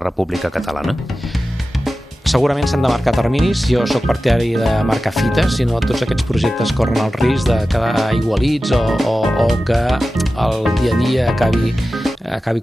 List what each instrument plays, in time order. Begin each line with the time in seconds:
0.34 snare
0.58 high tom
0.84 mid tom
0.98 mid tom
1.10 floor tom
1.23 floor tom
1.35 fingered electric bass A#1, kick, crash
1.60 kick, closed hi-hat
1.75 fingered electric bass C#2, kick
1.86 snare, closed hi-hat
2.11 muted fingered electric bass stroke, closed hi-hat
2.26 fingered electric bass D#2, kick
2.37 closed hi-hat
2.51 muted fingered electric bass stroke, snare
2.62 fingered electric bass F2, clean electric guitar C#4 G#4 C#5, kick, closed hi-hat
2.87 fingered electric bass A#1, snare, closed hi-hat
3.13 fingered electric bass C#2, clean electric guitar C#4 G#4 C5, kick, closed hi-hat
3.39 fingered electric bass A#1, tonewheel organ C#3 G#3 C4, clean electric guitar A#3, kick, crash
3.63 tonewheel organ A#2, muted clean electric guitar stroke, kick, closed hi-hat
3.78 tonewheel organ C#3 G#3 C4, clean electric guitar G#3
3.89 muted fingered electric bass stroke, snare, closed hi-hat
4.03 fingered electric bass C#2, tonewheel organ C#3 G#3 C4, clean electric guitar F3
4.15 muted clean electric guitar stroke, closed hi-hat
4.30 fingered electric bass A#1, tonewheel organ A#2, clean electric guitar F3, kick
4.40 closed hi-hat
4.55 tonewheel organ C#3 G#3 C4, clean electric guitar G#3, snare
4.65 fingered electric bass G#1, tonewheel organ A#2, clean electric guitar C#4 G#4 C#5, muted clean electric guitar stroke, kick, closed hi-hat
4.80 tonewheel organ C#3 G#3 C4, clean electric guitar A#3
4.91 tonewheel organ A#2, muted clean electric guitar stroke, snare, closed hi-hat
5.06 snare
5.16 fingered electric bass G#1, tonewheel organ C#3 G#3 C4, clean electric guitar G#3 C#4 G#4 C5, closed hi-hat
5.31 fingered electric bass G#1, tonewheel organ G#3 C4, clean electric guitar G#3
5.42 fingered electric bass A#1, tonewheel organ C#3 G#3 C4, clean electric guitar A#3, kick, closed hi-hat
5.68 tonewheel organ A#2, muted clean electric guitar stroke, closed hi-hat
5.81 tonewheel organ C#3 G#3 C4, clean electric guitar G#3, kick
5.93 muted fingered electric bass stroke, snare, closed hi-hat
6.07 fingered electric bass A#1, tonewheel organ C#3 G#3 C4, clean electric guitar F3
6.18 muted clean electric guitar stroke, kick, closed hi-hat
6.33 fingered electric bass D#2, tonewheel organ A#2, clean electric guitar F3
6.44 clean electric guitar C#4 G#4 C5, closed hi-hat
6.59 tonewheel organ C#3 G#3 C4, clean electric guitar G#3, snare
6.69 fingered electric bass C#2, tonewheel organ A#2, muted clean electric guitar stroke, kick, closed hi-hat
6.84 tonewheel organ C#3 G#3 C4, clean electric guitar A#3
6.95 tonewheel organ A#2, clean electric guitar G#3, snare, closed hi-hat
7.20 fingered electric bass D#2, tonewheel organ C#3 G#3 C4, clean electric guitar C#4 G#4 C5, muted clean electric guitar stroke, closed hi-hat
7.34 fingered electric bass G1, clean electric guitar F3, tonewheel organ G#3 C4
7.46 fingered electric bass F1, tonewheel organ F3 G#3 D#4, clean electric guitar F3, kick, closed hi-hat
7.60 closed hi-hat
7.71 muted clean electric guitar stroke, kick, closed hi-hat
7.85 tonewheel organ F3 G#3 D#4, clean electric guitar G#3
7.96 muted fingered electric bass stroke, snare, closed hi-hat
8.11 fingered electric bass C2, tonewheel organ F3 G#3 D#4, clean electric guitar F3
8.22 muted clean electric guitar stroke, closed hi-hat
8.37 fingered electric bass A#1, clean electric guitar F3, kick
8.48 closed hi-hat
8.62 tonewheel organ F3 G#3 D#4, clean electric guitar G#3, snare
8.72 fingered electric bass G#1, clean electric guitar D#4 G#4 D#5, muted clean electric guitar stroke, kick, closed hi-hat
8.87 tonewheel organ F3 G#3 D#4, clean electric guitar A#3, closed hi-hat
8.99 muted clean electric guitar stroke, snare, closed hi-hat
9.23 fingered electric bass G#1, tonewheel organ F3 G#3 D#4, clean electric guitar G#3 D#4 G#4 C5, closed hi-hat
9.39 fingered electric bass G1, clean electric guitar G#3, tonewheel organ G#3 D#4
9.50 fingered electric bass F1, tonewheel organ F3 G#3 D#4, clean electric guitar F3, kick, closed hi-hat
9.74 muted clean electric guitar stroke, kick, closed hi-hat
9.89 tonewheel organ F3 G#3 D#4, clean electric guitar G#3, kick
10.00 muted fingered electric bass stroke, snare, closed hi-hat
10.15 fingered electric bass F1, tonewheel organ F3 G#3 D#4, clean electric guitar F3
10.25 muted clean electric guitar stroke, kick, closed hi-hat
10.40 fingered electric bass C2, clean electric guitar F3
10.52 closed hi-hat
10.65 fingered electric bass F2, tonewheel organ F3 G#3 D#4, clean electric guitar G#3 D#4 G#4 C5, snare
10.77 muted clean electric guitar stroke, kick, open hi-hat
10.91 fingered electric bass F2, tonewheel organ F3 G#3 D#4, clean electric guitar A#3 D#4 G#4 C5, closed hi-hat
11.02 clean electric guitar G#3, snare
11.17 fingered electric bass F1
11.27 fingered electric bass G1, tonewheel organ F3 G#3 D#4, clean electric guitar D#4 G#4 C5, muted clean electric guitar stroke, mid tom
11.42 fingered electric bass G#1, clean electric guitar F3, tonewheel organ G#3 D#4, floor tom
11.53 fingered electric bass A#1, tonewheel organ C#3 G#3 C4, clean electric guitar A#3, kick, crash
11.78 tonewheel organ A#2, muted clean electric guitar stroke, kick, closed hi-hat
11.93 tonewheel organ C#3 G#3 C4, clean electric guitar G#3
12.04 muted fingered electric bass stroke, snare, closed hi-hat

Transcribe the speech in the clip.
República Catalana? Segurament s'han de marcar terminis, jo sóc partidari de marcar fites, si no tots aquests projectes corren el risc de quedar igualits o, o, o que el dia a dia acabi, acabi